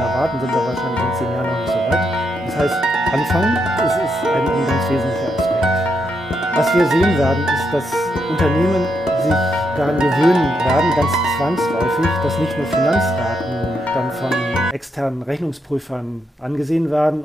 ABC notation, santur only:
X:1
M:4/4
L:1/16
Q:1/4=130
K:none
V:1 name="Santur"
_g2 z2 _B2 _c2 _d6 e2 | _g6 f g _b a b a g a g f | e _g z2 _B2 _c2 _d6 e2 | _g6 f g e f a _b g4 |
a _b z2 _B2 _c2 _d6 e2 | _g6 _b a g a2 b _c' b c' _d' | _c' _b z2 _B2 _c2 _d6 e2 | _g6 z6 _d2 _c2 |]